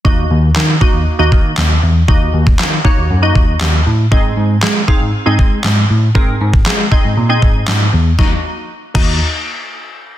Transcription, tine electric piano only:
\new Staff \with { instrumentName = "Tine electric piano" } { \clef bass \time 4/4 \key ees \dorian \tempo 4 = 118 ees,8 ees,8 ees8 r16 ees,16 r16 ees,16 ees8 ees,8 fes,8 | ees,8 ees,8 ees8 r16 ees,16 ges,8 ees,8 ees,8 a,8 | aes,8 aes,8 aes8 r16 aes,16 r16 aes,16 aes8 aes,8 a,8 | aes,8 aes,8 aes8 r16 aes,16 bes,8 aes,8 aes,8 fes,8 |
ees,16 r4 r16 ees,8 r2 | }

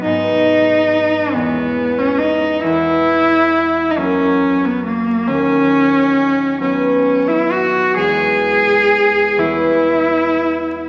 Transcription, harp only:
\new Staff \with { instrumentName = "Harp" } { \clef bass \time 6/8 \key b \major \tempo 4. = 45 <gis, gis b dis'>4. <e, gis b cis'>4. | e,4. <fis ais cis'>4. | dis,4. <fis b>4. | <e, gis b cis'>4. <e, g b cis'>4. | }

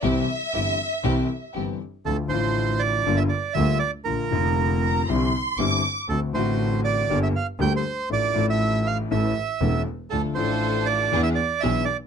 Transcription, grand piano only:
\new Staff \with { instrumentName = "Grand piano" } { \clef bass \time 4/4 \key c \mixolydian \tempo 4 = 119 <c, c e g c' g'>8 r8 <g,, g, e g c' g'>8 r8 <c, c e g c' g'>8 r8 <g,, g, e g c' g'>8 r8 | \key d \minor <d, d f a f'>8 <a,, a, d f a f'>4. <g,, g, d g bes f'>8 r8 <d, d g bes f'>8 r8 | <bes,, bes, d f bes f'>8 <f,, f, d f bes f'>4. <c, c d g c' e'>8 r8 <g,, g, d g c' e'>8 r8 | <d, d a c' fis'>8 <a,, a, d a c' fis'>4. <g,, g, d g bes g'>8 r8 <d, d g bes g'>8 r8 |
<a,, a, f a d' a'>8 <a,, a, f a d' a'>4. <a,, a, e a cis' a'>8 r8 <e,, e, e a cis' a'>8 r8 | <d, d f a d' a'>8 <a,, a, f a d' a'>4. <e, e b d' gis'>8 r8 <b,, b, e b d' gis'>8 r8 | }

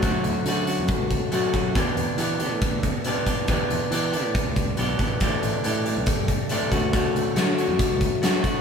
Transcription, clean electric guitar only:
\new Staff \with { instrumentName = "Clean electric guitar" } { \time 4/4 \key d \major \tempo 4 = 139 <fis a cis' fis'>4 <fis a cis' fis'>8 <a cis' fis'>4. <fis a cis' fis'>8 <a cis' fis'>8 | <e b d' g'>4 <e b d' g'>8 <b d' g'>4. <e b d' g'>8 <b d' g'>8 | <e b d' g'>4 <e b d' g'>8 <b d' g'>4. <e b d' g'>8 <b d' g'>8 | <e a d' g'>4 <e a d' g'>8 <a d' g'>4. <e a d' g'>8 <a cis' fis'>8 |
<a cis' fis'>4 <a cis' fis'>8 <cis' fis'>4. <a cis' fis'>8 <cis' fis'>8 | }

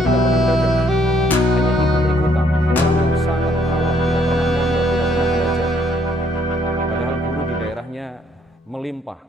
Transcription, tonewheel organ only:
\new Staff \with { instrumentName = "Tonewheel organ" } { \time 6/8 \key e \minor \tempo 4. = 38 <e g b g'>4. <fis b dis' fis'>4. | <e g b g'>2.~ | <e g b g'>2. | }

